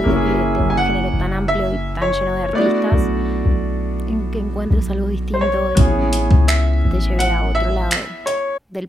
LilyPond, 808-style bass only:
\new Staff \with { instrumentName = "808-style bass" } { \clef bass \time 4/4 \key b \dorian \tempo 4 = 84 fis,,8. fis,,8. fis,,2 r8 | b,,8. b,,4.~ b,,16 b,,4. | a,,8. cis,8. a,,4. r4 | }